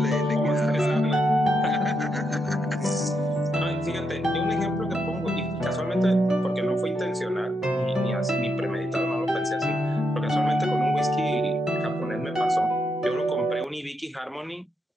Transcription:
Already playing: D3 A3 C4 F#4 B4
0.11 A4 D5
0.27 A3
0.44 D3
0.61 A3
0.78 F#4 E5
0.95 A3
1.12 A4 F#5
1.28 A3
1.45 G2 G5
1.63 D3
1.79 G3
1.97 D3
2.15 B3
2.31 D3
2.47 G2
2.66 D3
2.83 G3 B4 D5
3.00 D3
3.18 B3
3.36 D3
3.53 E2 E5
3.88 B2
4.23 E3 G5
4.58 G3
4.91 B3 E5
5.26 G3 E5
5.60 B2 D5
5.94 F#3
6.28 D4 D5
6.62 F#4
6.95 A4
7.29 F#4
7.62 C3 C5
7.95 G3 D5
8.28 E4 E5
8.62 G4
8.95 E4 E5
9.28 G4 G5
9.61 D3 E5
9.96 A3
10.29 D4 F#5
10.64 F#4 F#5
10.97 A4 D5
11.32 F#4
11.67 E3 E5
12.01 B3
12.35 F#4 F#5
12.70 B4
13.03 F#4 D5
13.38 B4

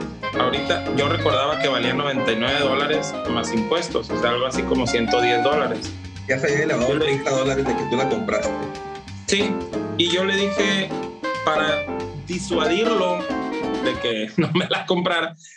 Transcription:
0.00 C#2, ride
0.11 A#1
0.21 G#1 G#3 C5
0.33 A#1 F3 A#3 D#4 G#4 C#5, ride
0.53 C#4 F5, kick, crash
0.64 F#1, hi-hat pedal
0.86 F3 A#3 D#4 G#4, ride
0.97 G#1 C#4 F5, hi-hat pedal, ride
1.08 snare
1.18 A#3 C#5, snare
1.30 A#1 C4 D#5, snare, ride
1.50 C#4 F5, kick
1.62 C2, hi-hat pedal, ride
1.82 F#3 C4 F4 A#4, ride
1.95 D#2
2.15 G#3 C#4 F#4 C5
2.27 A#2 A#3 C#5, ride
2.47 C#4 F5, muted upright bass stroke, kick, crash
2.60 G#2 F3 A#3 D#4 G#4, hi-hat pedal
2.79 muted upright bass stroke, ride
2.91 F#2 G#3 C#4 F#4 C5 F5, hi-hat pedal
3.13 C4 D#5, snare
3.24 F2 F3 A#3 D#4 G#4 C#5, ride
3.46 F3 A#4
3.56 D#2, hi-hat pedal, ride
3.77 ride
3.88 C#2, snare, hi-hat pedal
4.09 F3 G#3 A#3 D#4 G#4 C5, kick, ride
4.21 A#1, ride
4.53 C2 F#3 C4 F4 A#4, hi-hat pedal, ride
4.75 ride
4.86 C#2 C#4 F5, hi-hat pedal
5.06 D4 F#5, ride
5.18 D2, ride
5.30 snare
5.41 snare
5.50 E2 F#3 B3 E4 A4, ride
5.63 snare
5.73 snare
5.82 F#2, snare, hi-hat pedal, ride
6.04 kick, ride
6.15 G2, ride
6.48 F2 F3 A3 D#4 G#4, hi-hat pedal, ride
6.68 muted upright bass stroke, snare, ride
6.80 D#2 F4, hi-hat pedal, ride
7.01 G#4, kick, ride
7.12 D2 A4, ride
7.24 snare
7.33 C5, muted upright bass stroke, snare
7.45 C2 F5, hi-hat pedal, ride
7.56 snare
7.65 G3 C4 F4 A4 G#5, snare, ride
7.76 C#2 A5, ride
7.97 G3 C4 F4 A4 G5
8.09 D2 F5, ride
8.30 D5, kick
8.41 D#2 G#3 D4 G4 C5, hi-hat pedal, ride
8.46 A4
8.62 G4, ride
8.74 F2, hi-hat pedal, ride
8.84 D2
8.95 C2, ride
9.07 G2, ride
9.27 muted upright bass stroke, kick
9.39 A2 G3 C4 F4 A4, hi-hat pedal, ride
9.60 muted upright bass stroke, kick, ride
9.72 G#2 F3 A3 D#4 G#4, ride
10.04 G2 A4, ride
10.36 F2 D5, hi-hat pedal, ride
10.56 A3 D#4 G#4 C5 D5, snare, ride
10.69 D#2, hi-hat pedal, ride
10.81 snare
10.90 G3 C4 F4 A4, snare, ride
11.01 D2, ride
11.21 C5, muted upright bass stroke, snare
11.34 A1, hi-hat pedal, ride
11.44 G1
11.55 F1 G#3 D4 G4 C5 D#5, ride
11.66 F1 D5, ride
11.87 G3 C4 F4 A4
11.98 G1, ride
12.31 C2, hi-hat pedal, ride
12.51 G3 C4 F4 A4, kick, ride
12.63 D2 F5, hi-hat pedal, ride
12.83 A3 C4 D#4 A4 E5, muted upright bass stroke, snare, ride
12.96 F2 D#5, ride
13.08 snare
13.19 C#5, snare
13.28 D#2 A3 C4 D#4 F#4 C5, ride
13.41 snare
13.48 A#4, muted upright bass stroke, snare
13.61 C2 A3 C4 D#4 F#4 A4, hi-hat pedal
13.73 snare
13.81 C5, muted upright bass stroke, snare
13.94 A#1 C#5, kick, crash

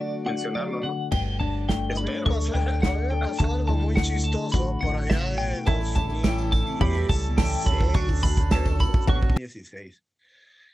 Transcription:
Already playing: D3 F#3 A3 D4
0.00 F#4 D5
0.26 D4 F#5
0.55 F#3 D5
0.83 D3 F#5
1.12 G1 G2 G5, kick, floor tom, crash
1.40 D4 A5, floor tom
1.69 A3 G5, kick, snare
1.97 D4 B5
2.26 D2 A4 C#6, kick, floor tom
2.54 D2 A3 G5, floor tom
2.82 D4 F#5, kick, snare
3.11 A4 G5
3.39 D2 D3 A5, kick, floor tom
3.68 E4 A5, floor tom
3.96 A3 F#5, kick, snare
4.24 E4 A5
4.52 A1 F#4 B5, kick, floor tom
4.81 A1 A3 F#5, floor tom
5.10 C#3 E5, kick, snare
5.38 B2 G5
5.65 A1 A2 E3 G3 C#4 E4 A4 C#5 A5, kick, floor tom
5.81 tambourine
5.94 G3 C#4 E4 A4 A5, kick, floor tom, tambourine
6.08 G3 C#4 E4 A4, tambourine
6.23 A2 E3 G3 C#4 E4 A4 C#5 G5, kick, snare, tambourine
6.38 tambourine
6.52 A5, kick, tambourine
6.67 tambourine
6.80 E2 G3 E4 G4 A4 C#5 B5, kick, floor tom
6.94 G3 C#4 E4 A4, tambourine
7.08 C#2 G3 C#4 E4 A4 A5, kick, floor tom, tambourine
7.23 tambourine
7.37 A2 E3 G3 C#4 E4 A4 C#5 G5, kick, snare, tambourine
7.64 D2 D3 F#3 A3 C#4 D4 A4 C#5 B5, kick, tambourine
7.68 F#4 A4
7.80 C#4 F#4 A4, kick
7.94 D3 A3 C#4 D4 F#4 A4 C#6, kick, floor tom, tambourine
8.09 kick, tambourine
8.22 A3 C#4 F#4 A4 B5, kick, floor tom, tambourine
8.37 C#4 F#4 A4, kick, tambourine
8.50 D3 F#3 A3 C#4 D4 F#4 A4 C#5 A5, kick, snare, tambourine
8.65 C#4 F#4 A4, kick, tambourine
8.80 B5, kick, tambourine
8.94 kick, tambourine
9.07 A1 F#3 D4 F#4 A4 C#5 C#6, kick, floor tom, tambourine
9.21 C#4 F#4 A4, kick
9.30 kick

